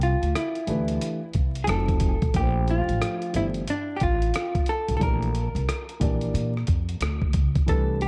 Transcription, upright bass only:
0.00 0.14 C2 loud
0.22 0.33 D2 medium
0.68 0.97 D2 medium
1.35 1.69 C2 medium
1.68 2.14 F1 medium
2.22 2.33 B1 medium
2.35 2.81 A#1 medium
2.88 2.99 A1 medium
3.34 3.63 G1 medium
4.01 4.30 A1 medium
4.89 4.99 B1 medium
5.01 5.47 A#1 loud
5.55 5.66 C2 medium
6.01 6.30 A#1 medium
6.34 6.63 A#2 medium
6.68 6.96 F2 medium
7.01 7.29 D2 medium
7.34 7.63 C#2 medium
7.68 8.07 C2 loud

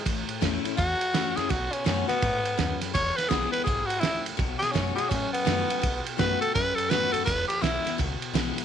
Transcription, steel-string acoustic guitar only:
0.05 0.75 A2 medium
0.41 0.63 E3 medium
0.41 0.63 A3 loud
0.41 0.64 C#4 medium
0.41 0.63 E4 loud
0.64 0.78 C#4 medium
0.64 0.77 E4 medium
0.77 1.47 E2 loud
1.13 1.35 E3 medium
1.13 1.36 A3 loud
1.13 1.36 C#4 loud
1.13 1.35 E4 loud
1.36 1.50 C#4 medium
1.36 1.49 E4 medium
1.49 2.19 B2 medium
1.84 2.07 D#3 medium
1.84 2.08 A3 medium
1.84 2.08 B3 loud
1.84 2.06 F#4 medium
2.07 2.22 B3 medium
2.07 2.21 F#4 medium
2.22 2.57 G#2 loud
2.58 2.93 F#2 medium
2.94 3.63 E2 medium
3.29 3.64 E3 medium
3.29 3.65 G#3 medium
3.29 3.65 B3 medium
3.29 3.66 E4 loud
3.66 4.01 G#2 medium
4.01 4.37 A2 loud
4.37 5.07 B2 loud
4.73 4.96 D#3 medium
4.73 4.96 A3 medium
4.73 4.96 B3 loud
4.73 4.95 F#4 medium
4.96 5.11 B3 medium
4.96 5.09 F#4 medium
5.11 5.80 F#2 loud
5.45 5.68 D#3 loud
5.45 5.68 A3 loud
5.45 5.68 B3 loud
5.45 5.66 F#4 loud
5.68 5.82 B3 medium
5.68 5.81 F#4 medium
5.82 6.51 B2 loud
6.17 6.39 D#3 loud
6.17 6.40 A3 loud
6.17 6.40 B3 loud
6.17 6.39 F#4 loud
6.41 6.55 B3 medium
6.41 6.54 F#4 medium
6.55 7.24 F#2 loud
6.90 7.12 D#3 loud
6.90 7.12 A3 loud
6.90 7.13 B3 loud
6.90 7.11 F#4 loud
7.12 7.27 B3 medium
7.12 7.26 F#4 medium
7.26 7.96 E2 medium
7.62 7.84 E3 medium
7.62 7.84 G#3 loud
7.62 7.84 B3 medium
7.62 7.83 E4 loud
7.85 7.99 B3 medium
7.85 7.98 E4 medium
7.98 8.65 B2 medium
8.34 8.56 E3 loud
8.34 8.56 G#3 loud
8.34 8.57 B3 loud
8.34 8.54 E4 loud
8.56 8.65 B3 soft
8.56 8.65 E4 medium

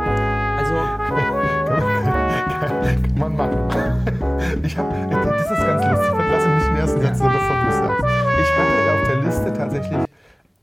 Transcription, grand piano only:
0.06 1.02 G#3 medium
0.06 1.03 C#4 medium
0.06 1.03 F#4 medium
0.06 1.03 B4 medium
1.10 2.06 G#3 medium
1.10 2.06 C#4 medium
1.10 2.07 F#4 medium
1.10 2.07 B4 medium
2.13 2.33 A#3 medium
2.13 2.33 D#4 medium
2.13 2.34 G#4 medium
2.13 2.34 C#5 medium
2.69 2.81 G#3 medium
2.69 2.81 C#4 medium
2.69 2.82 F#4 medium
2.69 2.82 B4 medium
3.39 3.71 G#3 medium
3.39 3.72 C#4 medium
3.39 3.72 F#4 medium
3.39 3.72 B4 medium
3.73 3.85 A#3 medium
3.73 3.85 D#4 medium
3.73 3.85 G#4 medium
3.73 3.86 C#5 medium
4.21 4.41 G#3 medium
4.21 4.41 C#4 medium
4.21 4.41 F#4 medium
4.21 4.41 B4 medium
4.77 5.09 G#3 medium
4.77 5.10 C#4 medium
4.77 5.10 F#4 medium
4.77 5.10 G#4 medium
5.11 5.23 G3 medium
5.11 5.23 C#4 medium
5.11 5.23 F#4 medium
5.11 5.24 A4 medium
5.59 6.11 A3 medium
5.59 6.11 D4 medium
5.59 6.11 G4 medium
5.59 6.12 B4 medium
6.28 6.47 G3 medium
6.28 6.48 C#4 medium
6.28 6.48 F#4 medium
6.28 6.48 A4 medium
6.85 6.96 A3 medium
6.85 6.96 D4 medium
6.85 6.97 G4 medium
6.85 6.97 A4 medium
7.66 7.85 G3 medium
7.66 7.86 C#4 medium
7.66 7.86 F#4 medium
7.66 7.86 A4 medium
8.56 9.01 C#4 medium
8.56 9.01 E4 medium
8.56 9.01 G4 medium
8.56 9.02 A#4 medium
9.24 9.69 A#2 medium
9.24 9.70 D#4 medium
9.24 9.70 G#4 medium
9.24 9.70 B4 medium
9.76 10.05 D#5 medium
9.93 10.05 C#3 medium
9.93 10.05 F#3 medium
9.93 10.05 B3 medium
9.93 10.05 E4 medium

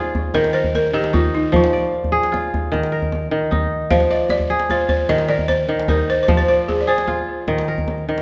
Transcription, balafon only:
0.00 0.36 C5 medium
0.35 0.55 A#4 loud
0.53 0.74 C5 medium
0.75 0.95 A#4 medium
0.94 1.12 G4 medium
1.14 1.34 F4 medium
1.34 1.54 D#4 medium
1.56 2.30 F4 medium
3.91 4.11 F5 medium
4.11 4.31 D#5 medium
4.30 4.67 D5 medium
4.71 4.88 C5 medium
4.89 5.10 C5 medium
5.09 5.28 D#5 loud
5.29 5.50 D5 medium
5.48 5.90 C5 medium
5.89 6.10 A#4 medium
6.10 6.22 C5 medium
6.23 6.36 C5 medium
6.37 6.47 C5 medium
6.48 6.69 C5 medium
6.68 6.82 G#4 medium
6.81 6.88 D5 medium
6.89 8.04 C5 medium

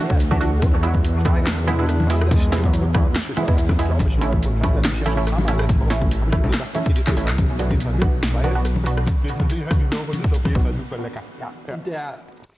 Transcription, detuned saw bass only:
0.10 0.19 D2 loud
0.20 0.61 D2 medium
0.62 1.46 E2 loud
1.47 2.30 E2 medium
2.31 3.14 E2 loud
3.48 3.57 E2 loud
3.58 3.99 E2 medium
4.00 4.84 A1 loud
4.85 5.68 A1 medium
5.69 6.52 A1 loud
7.17 7.30 A1 loud
7.28 7.37 C#2 medium
7.38 8.22 B1 loud
8.23 9.06 B1 medium
10.55 10.75 B1 loud

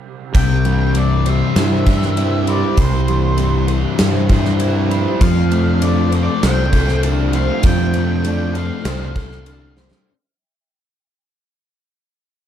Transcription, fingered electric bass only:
0.35 1.41 C2 medium
1.56 2.63 G2 medium
2.77 3.84 C2 loud
4.00 5.06 G2 medium
5.21 6.27 F2 medium
6.43 7.49 C2 medium
7.64 8.70 F2 medium
8.85 9.92 C2 medium

